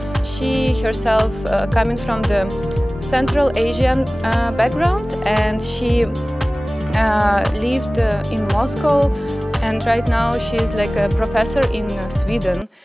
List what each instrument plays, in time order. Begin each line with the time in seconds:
Already playing: analog synth pad G3 A3 D4, soft synth lead D5
0.02 analog synth bass G1, closed hi-hat
0.15 analog synth bass G1, kick, clap, closed hi-hat
0.28 analog synth bass G1, closed hi-hat
0.41 analog synth bass D2, soft synth lead A4, open hi-hat
0.54 analog synth bass G1, closed hi-hat, high tom
0.67 analog synth bass G1, kick, closed hi-hat
0.81 analog synth bass G1, closed hi-hat
0.94 analog synth bass G1, soft synth lead G4, open hi-hat
1.07 analog synth bass G1, closed hi-hat
1.20 analog synth bass G1, kick, clap, closed hi-hat
1.33 analog synth bass G1
1.46 analog synth bass G1, soft synth lead D5, open hi-hat
1.59 analog synth bass G1, closed hi-hat
1.72 analog synth bass D#1, analog synth pad D#3 F3 A#3 F4, soft synth lead A#4, kick, closed hi-hat
1.85 analog synth bass D#1, closed hi-hat, high tom
1.98 analog synth bass D#1, soft synth lead C5, open hi-hat
2.11 analog synth bass D#1, closed hi-hat
2.24 analog synth bass D#1, soft synth lead A#4, kick, clap, closed hi-hat
2.37 analog synth bass D#1, closed hi-hat
2.50 analog synth bass D#1, soft synth lead A#4, open hi-hat
2.63 analog synth bass D#1, closed hi-hat, high tom
2.76 analog synth bass D#1, soft synth lead A#4, kick, closed hi-hat
2.89 analog synth bass D#1, closed hi-hat
3.02 analog synth bass D#1, soft synth lead G4, open hi-hat
3.15 analog synth bass D#1, closed hi-hat
3.28 analog synth bass D#1, kick, clap, closed hi-hat
3.41 analog synth bass D#1
3.54 analog synth bass D#1, soft synth lead D#5, open hi-hat
3.67 analog synth bass D#1, closed hi-hat
3.80 analog synth bass F1, analog synth pad A3 C4, soft synth lead C5, kick, closed hi-hat
3.94 analog synth bass F1, closed hi-hat, high tom
4.07 analog synth bass F1, soft synth lead D5, open hi-hat
4.20 analog synth bass F1, closed hi-hat
4.33 analog synth bass F1, soft synth lead C5, kick, clap, closed hi-hat
4.46 analog synth bass F1, closed hi-hat
4.59 analog synth bass C2, soft synth lead C5, open hi-hat
4.72 analog synth bass F1, closed hi-hat, high tom
4.85 analog synth bass F1, soft synth lead A4, kick, closed hi-hat
4.98 analog synth bass F1, closed hi-hat
5.11 analog synth bass F1, soft synth lead A4, open hi-hat
5.24 analog synth bass F1, closed hi-hat
5.37 analog synth bass F1, kick, clap, closed hi-hat
5.50 analog synth bass F1
5.63 analog synth bass F1, soft synth lead A#4, open hi-hat
5.76 analog synth bass F1, closed hi-hat
5.89 analog synth bass D2, analog synth pad D4 F#4, soft synth lead C5, kick, closed hi-hat
6.02 analog synth bass D2, closed hi-hat, high tom
6.15 analog synth bass D2, open hi-hat
6.28 analog synth bass D2, closed hi-hat
6.41 analog synth bass D2, kick, clap, closed hi-hat
6.54 analog synth bass D2, closed hi-hat
6.67 analog synth bass D2, soft synth lead D5, open hi-hat
6.81 analog synth bass D2, closed hi-hat, high tom
6.94 analog synth bass D2, soft synth lead D5, kick, closed hi-hat
7.07 analog synth bass D2, closed hi-hat
7.20 analog synth bass D2, kick, open hi-hat
7.33 analog synth bass D2, closed hi-hat
7.46 analog synth bass D1, soft synth lead D5, kick, clap, closed hi-hat
7.59 analog synth bass D2
7.72 analog synth bass D2, soft synth lead D#5, open hi-hat
7.85 analog synth bass D2, closed hi-hat
7.98 analog synth bass G1, analog synth pad D4 G4, soft synth lead D5, kick, closed hi-hat
8.11 analog synth bass G1, closed hi-hat, high tom
8.24 analog synth bass G1, soft synth lead D5, open hi-hat
8.37 analog synth bass G1, closed hi-hat
8.50 analog synth bass G1, kick, clap, closed hi-hat
8.63 analog synth bass G1, closed hi-hat
8.76 analog synth bass D2, soft synth lead A4, open hi-hat
8.89 analog synth bass G1, closed hi-hat, high tom
9.02 analog synth bass G1, kick, closed hi-hat
9.15 analog synth bass G1, closed hi-hat
9.28 analog synth bass G1, open hi-hat
9.41 analog synth bass G1, closed hi-hat
9.54 analog synth bass G1, soft synth lead D5, kick, clap, closed hi-hat
9.67 analog synth bass G1
9.80 analog synth bass G1, soft synth lead F5, open hi-hat
9.93 analog synth bass G1, closed hi-hat
10.07 analog synth bass D#1, analog synth pad F3 G3 A#3 D#4, soft synth lead D#5, kick, closed hi-hat
10.20 analog synth bass D#1, closed hi-hat, high tom
10.33 analog synth bass D#1, soft synth lead D#5, open hi-hat
10.46 analog synth bass D#1, closed hi-hat
10.59 analog synth bass D#1, kick, clap, closed hi-hat
10.72 analog synth bass D#1, closed hi-hat
10.85 analog synth bass D#1, soft synth lead A#4, open hi-hat
10.98 analog synth bass D#1, closed hi-hat, high tom
11.11 analog synth bass D#1, kick, closed hi-hat
11.24 analog synth bass D#1, closed hi-hat
11.37 analog synth bass D#1, soft synth lead A#4, open hi-hat
11.50 analog synth bass D#1, closed hi-hat
11.63 analog synth bass D#1, kick, clap, closed hi-hat
11.76 analog synth bass D#1
11.89 analog synth bass D#1, soft synth lead C5, open hi-hat
12.02 analog synth bass D#1, closed hi-hat
12.15 analog synth bass F1, analog synth pad C4 F4, soft synth lead D5, kick, closed hi-hat
12.28 analog synth bass F1, closed hi-hat, high tom
12.41 analog synth bass F1, soft synth lead D5, open hi-hat
12.54 analog synth bass F1, closed hi-hat